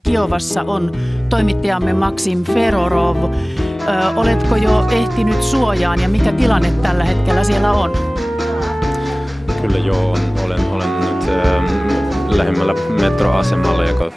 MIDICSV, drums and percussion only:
0, 0, Header, 1, 2, 480
1, 0, Start_track
1, 0, Tempo, 438276
1, 62, Time_signature, 4, 2, 24, 8
1, 15361, End_track
2, 0, Start_track
2, 0, Title_t, "Drums"
2, 3905, Note_on_c, 9, 38, 22
2, 3907, Note_on_c, 9, 36, 49
2, 4014, Note_off_c, 9, 38, 0
2, 4016, Note_off_c, 9, 36, 0
2, 4147, Note_on_c, 9, 38, 20
2, 4256, Note_off_c, 9, 38, 0
2, 4388, Note_on_c, 9, 37, 53
2, 4388, Note_on_c, 9, 38, 22
2, 4498, Note_off_c, 9, 37, 0
2, 4498, Note_off_c, 9, 38, 0
2, 4622, Note_on_c, 9, 38, 22
2, 4624, Note_on_c, 9, 36, 21
2, 4732, Note_off_c, 9, 38, 0
2, 4733, Note_off_c, 9, 36, 0
2, 4865, Note_on_c, 9, 36, 55
2, 4865, Note_on_c, 9, 38, 20
2, 4974, Note_off_c, 9, 36, 0
2, 4975, Note_off_c, 9, 38, 0
2, 5110, Note_on_c, 9, 38, 24
2, 5219, Note_off_c, 9, 38, 0
2, 5346, Note_on_c, 9, 37, 61
2, 5346, Note_on_c, 9, 38, 23
2, 5455, Note_off_c, 9, 37, 0
2, 5455, Note_off_c, 9, 38, 0
2, 5582, Note_on_c, 9, 36, 27
2, 5586, Note_on_c, 9, 38, 25
2, 5692, Note_off_c, 9, 36, 0
2, 5696, Note_off_c, 9, 38, 0
2, 5816, Note_on_c, 9, 37, 56
2, 5816, Note_on_c, 9, 38, 21
2, 5819, Note_on_c, 9, 36, 48
2, 5925, Note_off_c, 9, 37, 0
2, 5925, Note_off_c, 9, 38, 0
2, 5929, Note_off_c, 9, 36, 0
2, 6058, Note_on_c, 9, 38, 21
2, 6167, Note_off_c, 9, 38, 0
2, 6298, Note_on_c, 9, 38, 21
2, 6408, Note_off_c, 9, 38, 0
2, 6535, Note_on_c, 9, 36, 23
2, 6535, Note_on_c, 9, 37, 55
2, 6535, Note_on_c, 9, 38, 25
2, 6644, Note_off_c, 9, 37, 0
2, 6644, Note_off_c, 9, 38, 0
2, 6645, Note_off_c, 9, 36, 0
2, 6775, Note_on_c, 9, 36, 55
2, 6775, Note_on_c, 9, 38, 19
2, 6884, Note_off_c, 9, 36, 0
2, 6884, Note_off_c, 9, 38, 0
2, 7011, Note_on_c, 9, 38, 26
2, 7120, Note_off_c, 9, 38, 0
2, 7245, Note_on_c, 9, 37, 58
2, 7245, Note_on_c, 9, 38, 25
2, 7354, Note_off_c, 9, 37, 0
2, 7354, Note_off_c, 9, 38, 0
2, 7491, Note_on_c, 9, 36, 28
2, 7491, Note_on_c, 9, 38, 26
2, 7600, Note_off_c, 9, 36, 0
2, 7601, Note_off_c, 9, 38, 0
2, 7728, Note_on_c, 9, 38, 24
2, 7731, Note_on_c, 9, 36, 53
2, 7838, Note_off_c, 9, 38, 0
2, 7841, Note_off_c, 9, 36, 0
2, 7975, Note_on_c, 9, 38, 23
2, 8085, Note_off_c, 9, 38, 0
2, 8217, Note_on_c, 9, 37, 48
2, 8217, Note_on_c, 9, 38, 21
2, 8327, Note_off_c, 9, 37, 0
2, 8327, Note_off_c, 9, 38, 0
2, 8456, Note_on_c, 9, 36, 20
2, 8461, Note_on_c, 9, 38, 22
2, 8566, Note_off_c, 9, 36, 0
2, 8571, Note_off_c, 9, 38, 0
2, 8698, Note_on_c, 9, 36, 52
2, 8703, Note_on_c, 9, 38, 21
2, 8807, Note_off_c, 9, 36, 0
2, 8813, Note_off_c, 9, 38, 0
2, 8940, Note_on_c, 9, 38, 24
2, 9049, Note_off_c, 9, 38, 0
2, 9184, Note_on_c, 9, 37, 59
2, 9184, Note_on_c, 9, 38, 23
2, 9294, Note_off_c, 9, 37, 0
2, 9294, Note_off_c, 9, 38, 0
2, 9420, Note_on_c, 9, 36, 28
2, 9426, Note_on_c, 9, 38, 25
2, 9530, Note_off_c, 9, 36, 0
2, 9536, Note_off_c, 9, 38, 0
2, 9660, Note_on_c, 9, 36, 56
2, 9660, Note_on_c, 9, 37, 51
2, 9660, Note_on_c, 9, 38, 19
2, 9770, Note_off_c, 9, 36, 0
2, 9770, Note_off_c, 9, 37, 0
2, 9770, Note_off_c, 9, 38, 0
2, 9904, Note_on_c, 9, 38, 23
2, 10013, Note_off_c, 9, 38, 0
2, 10147, Note_on_c, 9, 38, 20
2, 10257, Note_off_c, 9, 38, 0
2, 10381, Note_on_c, 9, 36, 20
2, 10387, Note_on_c, 9, 37, 55
2, 10387, Note_on_c, 9, 38, 23
2, 10490, Note_off_c, 9, 36, 0
2, 10496, Note_off_c, 9, 37, 0
2, 10496, Note_off_c, 9, 38, 0
2, 10622, Note_on_c, 9, 36, 57
2, 10623, Note_on_c, 9, 38, 23
2, 10731, Note_off_c, 9, 36, 0
2, 10733, Note_off_c, 9, 38, 0
2, 10868, Note_on_c, 9, 38, 27
2, 10977, Note_off_c, 9, 38, 0
2, 11108, Note_on_c, 9, 37, 59
2, 11108, Note_on_c, 9, 38, 23
2, 11217, Note_off_c, 9, 37, 0
2, 11217, Note_off_c, 9, 38, 0
2, 11339, Note_on_c, 9, 36, 26
2, 11344, Note_on_c, 9, 38, 27
2, 11449, Note_off_c, 9, 36, 0
2, 11454, Note_off_c, 9, 38, 0
2, 11579, Note_on_c, 9, 36, 54
2, 11583, Note_on_c, 9, 38, 21
2, 11689, Note_off_c, 9, 36, 0
2, 11693, Note_off_c, 9, 38, 0
2, 11821, Note_on_c, 9, 38, 20
2, 11931, Note_off_c, 9, 38, 0
2, 12056, Note_on_c, 9, 37, 50
2, 12056, Note_on_c, 9, 38, 20
2, 12165, Note_off_c, 9, 37, 0
2, 12165, Note_off_c, 9, 38, 0
2, 12293, Note_on_c, 9, 38, 22
2, 12295, Note_on_c, 9, 36, 22
2, 12403, Note_off_c, 9, 38, 0
2, 12404, Note_off_c, 9, 36, 0
2, 12531, Note_on_c, 9, 38, 24
2, 12533, Note_on_c, 9, 36, 53
2, 12640, Note_off_c, 9, 38, 0
2, 12642, Note_off_c, 9, 36, 0
2, 12780, Note_on_c, 9, 38, 27
2, 12889, Note_off_c, 9, 38, 0
2, 13016, Note_on_c, 9, 37, 61
2, 13016, Note_on_c, 9, 38, 22
2, 13126, Note_off_c, 9, 37, 0
2, 13126, Note_off_c, 9, 38, 0
2, 13252, Note_on_c, 9, 36, 25
2, 13256, Note_on_c, 9, 38, 26
2, 13362, Note_off_c, 9, 36, 0
2, 13366, Note_off_c, 9, 38, 0
2, 13487, Note_on_c, 9, 37, 50
2, 13487, Note_on_c, 9, 38, 20
2, 13490, Note_on_c, 9, 36, 51
2, 13596, Note_off_c, 9, 37, 0
2, 13596, Note_off_c, 9, 38, 0
2, 13599, Note_off_c, 9, 36, 0
2, 13732, Note_on_c, 9, 38, 21
2, 13841, Note_off_c, 9, 38, 0
2, 13969, Note_on_c, 9, 38, 23
2, 14078, Note_off_c, 9, 38, 0
2, 14210, Note_on_c, 9, 36, 25
2, 14210, Note_on_c, 9, 37, 52
2, 14210, Note_on_c, 9, 38, 21
2, 14319, Note_off_c, 9, 36, 0
2, 14320, Note_off_c, 9, 37, 0
2, 14320, Note_off_c, 9, 38, 0
2, 14452, Note_on_c, 9, 36, 55
2, 14453, Note_on_c, 9, 38, 21
2, 14561, Note_off_c, 9, 36, 0
2, 14563, Note_off_c, 9, 38, 0
2, 14695, Note_on_c, 9, 38, 25
2, 14804, Note_off_c, 9, 38, 0
2, 14930, Note_on_c, 9, 37, 59
2, 14930, Note_on_c, 9, 38, 26
2, 15040, Note_off_c, 9, 37, 0
2, 15040, Note_off_c, 9, 38, 0
2, 15171, Note_on_c, 9, 36, 26
2, 15172, Note_on_c, 9, 38, 25
2, 15281, Note_off_c, 9, 36, 0
2, 15282, Note_off_c, 9, 38, 0
2, 15361, End_track
0, 0, End_of_file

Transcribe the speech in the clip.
Kiovassa on toimittajamme Maxim Ferorov. Oletko jo ehtinyt suojaan ja mikä tilanne tällä hetkellä siellä on? Kyllä joo, on, olen, olen nyt äh, lähemmällä metroasemalla, joka